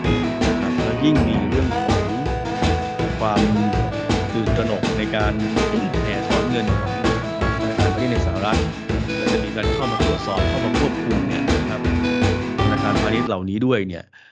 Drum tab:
HH |----p-------p---|----p-------p---|----p-------p---|----p-------p---|
SD |ooo-o-ooo-------|ooo-o-o-o-ooo-o-|ooo-o-o-o-o-o-o-|ooo-o-o-o-ooo-o-|
T2 |------------o---|----------------|----------------|----------------|
FT |--------------o-|----------------|----------------|----------------|
BD |o---o---o---o---|o---o---o---o---|o---o---o---o---|o---o---o---o---|

HH |----p-------p---|----p-------p---|----p-------p---|----p-------p---|
SD |ooooo-ooo-o-o-o-|ooooo-ooo-ooo-o-|ooooo-o-o-o-o-o-|ooo-o-o-o-o-o-o-|
T2 |----------------|----------------|----------------|----------------|
FT |----------------|----------------|----------------|----------------|
BD |o---o---o---o---|o---o---o---o---|o---o---o---o---|o---o---o---o---|

HH |----p-------p---|
SD |ooo-o-o-o-ooo-o-|
T2 |----------------|
FT |----------------|
BD |o---o---o---o---|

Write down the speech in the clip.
นะครับ แล้วยิ่งมีเรื่องของความตื่นตระหนกในการแห่ถอนเงินของธนาคารพาณิชย์ในสหรัฐแล้วจะมีการเข้ามาตรวจสอบเข้ามาควบคุมเนี่ยนะครับธนาคารพาณิชย์เหล่านี้ด้วยเนี่ย